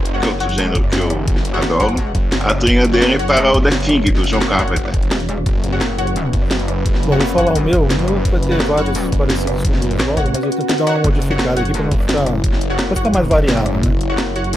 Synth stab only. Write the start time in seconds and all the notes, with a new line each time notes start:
0.14 F#4 C#5 F#5
0.40 F#4 C#5 F#5
1.54 F#4 C#5 F#5
1.80 F#4 C#5 F#5
2.93 F#4 C#5 F#5
3.19 F#4 C#5 F#5
4.33 F#4 C#5 F#5
4.59 F#4 C#5 F#5
5.72 F#4 C#5 F#5
5.98 F#4 C#5 F#5
7.12 F#4 C#5 F#5
7.38 F#4 C#5 F#5
8.51 F#4 C#5 F#5
8.78 F#4 C#5 F#5
10.17 F#4 C#5 F#5
10.87 F#4 C#5 F#5
11.30 F#4 C#5 F#5
11.57 F#4 C#5 F#5
12.70 F#4 C#5 F#5
12.96 F#4 C#5 F#5
14.09 F#4 C#5 F#5
14.36 F#4 C#5 F#5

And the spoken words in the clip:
que é outro gênero que eu adoro. A trilha dele para o The Thing, do John Carpenter. Boa, boa lembrança. Bom, vou falar o meu. O meu vai ter vários parecidos com o do Oswaldo, mas eu tentei dar uma modificada aqui para não ficar. para ficar mais variado, né?